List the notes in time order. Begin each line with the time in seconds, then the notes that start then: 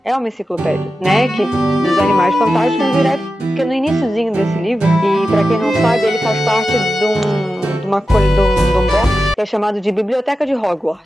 0.57 G2 D3 F#3 B3 D4 G4
1.04 G2 D3 F#3 G3 B3 D4 F#4 G4
1.27 A3 F#4
1.36 B3 G4
1.52 G2 D3 F#3 B3 D4 G4
1.83 E4 D5
1.98 G2 D3 F#3 B3 D4 G4 B4
2.30 D4 B4
2.45 E3 B3 E4 G4 A4
2.78 G3 G4
2.92 E3 B3 E4 G4
3.40 E3 B3 E4 G4
3.87 E3 B3 E4 G4
4.34 A2 E3 G3 C4 E4 A4
4.80 A2 E3 G3 C4 E4 A4
5.14 A3 G4
5.27 A2 E3 G3 C4 E4 A4
5.61 D4 C5
5.74 A2 E3 G3 C4 E4 G4 A4 E5
6.07 A4 F#5
6.21 D3 A3 C4 F#4 A4
6.68 D3 A3 C4 F#4 A4
7.15 D3 A3 C4 F#4 A4
7.62 D3 A3 C4 F#4 A4
8.08 G1 D3 F#3 B3 D4 G4 B4, kick, open hi-hat
8.56 A1 D3 F#3 B3 D4 G4, closed hi-hat
8.89 D5, snare, open hi-hat
9.03 G1 D3 F#3 B3 D4 G4 D5, kick, snare, open hi-hat